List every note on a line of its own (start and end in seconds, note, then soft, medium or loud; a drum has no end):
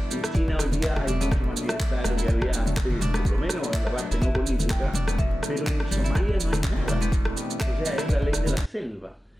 0.00 0.40 B2 medium
0.00 0.33 E3 medium
0.00 0.33 G3 medium
0.00 0.33 B3 medium
0.00 1.13 B3 loud
0.00 0.33 D4 medium
0.00 1.07 D4 loud
0.00 0.31 E4 medium
0.00 0.33 E4 medium
0.00 2.24 A4 medium
0.00 0.31 D5 medium
0.00 4.18 E5 medium
0.11 0.40 G3 medium
0.11 shaker loud
0.24 1.81 E4 loud
0.24 cross-stick loud
0.24 shaker medium
0.34 1.53 E1 loud
0.34 1.00 E3 medium
0.34 4.18 D4 medium
0.34 0.85 D5 medium
0.34 kick loud
0.34 muted conga soft
0.34 shaker soft
0.48 kick medium
0.59 cross-stick medium
0.59 shaker loud
0.72 1.17 F#3 medium
0.72 1.17 A3 medium
0.72 1.17 D4 medium
0.72 1.17 F#4 medium
0.72 1.17 A4 medium
0.72 muted conga soft
0.72 high conga medium
0.72 low conga medium
0.72 shaker medium
0.83 1.33 E5 medium
0.83 kick loud
0.83 clap loud
0.83 high conga medium
0.83 shaker soft
0.96 1.31 B2 medium
0.96 cross-stick loud
0.96 low conga medium
1.07 1.80 D4 loud
1.07 mid tom medium
1.07 muted conga medium
1.07 high conga loud
1.07 shaker medium
1.20 1.28 F#3 medium
1.20 1.28 A3 medium
1.20 3.07 B3 loud
1.20 1.28 D4 medium
1.20 1.28 F#4 medium
1.20 1.28 A4 loud
1.20 high conga loud
1.20 shaker medium
1.31 2.89 B2 medium
1.31 1.66 D5 medium
1.31 kick loud
1.31 cross-stick medium
1.31 mid tom medium
1.31 shaker soft
1.44 muted conga soft
1.57 shaker loud
1.69 2.05 E5 medium
1.69 cross-stick loud
1.69 shaker medium
1.80 3.01 D4 loud
1.80 kick loud
1.80 clap loud
1.80 muted conga soft
1.80 shaker soft
2.04 2.25 E1 medium
2.04 3.97 F#3 medium
2.04 2.26 F#5 loud
2.04 cross-stick medium
2.04 high conga loud
2.04 shaker loud
2.18 3.74 E4 loud
2.18 shaker medium
2.28 3.46 E1 loud
2.28 4.20 B4 medium
2.28 3.69 D5 loud
2.28 kick loud
2.28 muted conga medium
2.28 shaker soft
2.41 kick medium
2.41 cross-stick medium
2.53 shaker medium
2.66 3.11 F#3 medium
2.66 3.11 A3 medium
2.66 3.11 D4 medium
2.66 3.11 F#4 medium
2.66 3.11 A4 loud
2.66 muted conga soft
2.66 high conga medium
2.66 low conga medium
2.66 shaker medium
2.77 kick loud
2.77 cross-stick medium
2.77 clap loud
2.77 shaker soft
2.90 3.25 B2 medium
2.90 low conga medium
3.01 3.73 D4 loud
3.01 mid tom medium
3.01 muted conga soft
3.01 high conga loud
3.01 shaker medium
3.14 3.46 F#3 medium
3.14 3.46 A3 medium
3.14 5.01 B3 loud
3.14 3.46 D4 medium
3.14 3.46 F#4 medium
3.14 3.46 D5 loud
3.14 cross-stick medium
3.14 high conga loud
3.14 shaker medium
3.25 4.27 B2 medium
3.25 kick loud
3.25 shaker soft
3.38 muted conga soft
3.49 cross-stick medium
3.49 shaker loud
3.62 3.70 F#3 medium
3.62 3.70 A3 medium
3.62 3.70 D4 medium
3.62 3.70 F#4 medium
3.62 3.70 A4 loud
3.62 shaker medium
3.73 4.94 D4 loud
3.73 4.21 E5 medium
3.73 kick loud
3.73 clap loud
3.73 muted conga medium
3.73 shaker soft
3.87 cross-stick medium
3.97 4.07 F#3 medium
3.97 4.27 F#3 medium
3.97 4.07 A3 medium
3.97 4.07 D4 medium
3.97 4.07 F#4 medium
3.97 4.07 A4 medium
3.97 shaker loud
4.11 4.20 E1 loud
4.11 5.68 E4 loud
4.11 shaker medium
4.21 5.40 E1 loud
4.21 4.87 E3 medium
4.21 8.05 A3 medium
4.21 8.05 E4 medium
4.21 8.66 A4 medium
4.21 4.72 E5 loud
4.21 kick loud
4.21 muted conga soft
4.21 shaker soft
4.35 kick medium
4.35 cross-stick medium
4.47 shaker medium
4.59 5.04 E3 medium
4.59 5.04 A3 medium
4.59 5.04 C4 medium
4.59 5.04 E4 medium
4.59 5.04 A4 medium
4.59 muted conga soft
4.59 high conga medium
4.59 low conga medium
4.59 shaker medium
4.70 5.20 G5 loud
4.70 kick loud
4.70 cross-stick medium
4.70 clap medium
4.70 shaker soft
4.82 5.17 B2 medium
4.82 low conga medium
4.93 5.67 D4 loud
4.93 mid tom medium
4.93 muted conga soft
4.93 high conga medium
4.93 shaker medium
5.07 5.15 E3 medium
5.07 5.15 A3 medium
5.07 6.94 B3 loud
5.07 5.15 C4 medium
5.07 5.15 E4 medium
5.07 5.15 A4 loud
5.07 cross-stick medium
5.07 high conga loud
5.07 shaker medium
5.18 6.76 B2 medium
5.18 6.50 E3 medium
5.18 6.50 A3 medium
5.18 6.50 C4 medium
5.18 6.50 E4 medium
5.18 6.50 A4 medium
5.18 5.64 E5 loud
5.18 kick loud
5.18 mid tom medium
5.18 shaker soft
5.31 muted conga soft
5.43 cross-stick medium
5.43 shaker medium
5.57 shaker medium
5.67 6.88 D4 loud
5.67 5.90 D5 medium
5.67 kick loud
5.67 clap loud
5.67 muted conga soft
5.67 shaker soft
5.80 cross-stick medium
5.91 6.12 G1 medium
5.91 7.84 G3 medium
5.91 6.36 D5 medium
5.91 high conga loud
5.91 shaker medium
6.04 7.61 E4 loud
6.04 shaker medium
6.15 7.33 E1 loud
6.15 6.81 E3 medium
6.15 kick loud
6.15 cross-stick medium
6.15 muted conga medium
6.15 shaker soft
6.29 kick medium
6.40 shaker medium
6.52 6.98 E3 medium
6.52 6.98 A3 medium
6.52 6.98 C4 medium
6.52 6.98 E4 medium
6.52 6.98 A4 loud
6.52 cross-stick medium
6.52 muted conga soft
6.52 high conga medium
6.52 low conga medium
6.52 shaker medium
6.64 kick loud
6.64 clap loud
6.64 shaker soft
6.77 7.12 B2 medium
6.77 low conga medium
6.88 7.60 D4 loud
6.88 cross-stick medium
6.88 mid tom medium
6.88 muted conga medium
6.88 high conga loud
6.88 shaker medium
7.01 7.34 E3 medium
7.01 7.34 A3 medium
7.01 8.66 B3 loud
7.01 7.34 C4 medium
7.01 7.34 E4 medium
7.01 7.34 C5 loud
7.01 high conga loud
7.01 shaker medium
7.12 8.14 B2 medium
7.12 kick loud
7.12 shaker soft
7.25 cross-stick medium
7.25 muted conga soft
7.36 8.07 E3 medium
7.36 8.07 A3 medium
7.36 8.07 C4 medium
7.36 8.07 E4 medium
7.36 8.07 G4 medium
7.36 shaker medium
7.50 shaker medium
7.60 8.66 D4 loud
7.60 8.10 E5 loud
7.60 kick loud
7.60 cross-stick medium
7.60 clap loud
7.60 muted conga medium
7.60 shaker soft
7.86 8.14 G3 medium
7.86 shaker medium
7.98 8.66 E4 loud
7.98 cross-stick medium
7.98 shaker medium
8.08 8.66 E1 loud
8.08 8.66 E3 medium
8.08 8.66 B3 medium
8.08 8.66 F#4 medium
8.08 8.31 D5 loud
8.08 kick loud
8.08 muted conga medium
8.08 shaker soft
8.22 kick medium
8.33 8.66 D5 loud
8.33 cross-stick medium
8.33 shaker medium
8.45 8.66 F#3 medium
8.45 8.66 B3 medium
8.45 8.66 E4 medium
8.45 8.66 F#4 medium
8.45 8.66 B4 medium
8.45 muted conga soft
8.45 high conga medium
8.45 low conga medium
8.45 shaker soft
8.57 kick loud
8.57 clap loud
8.57 high conga medium
8.57 shaker soft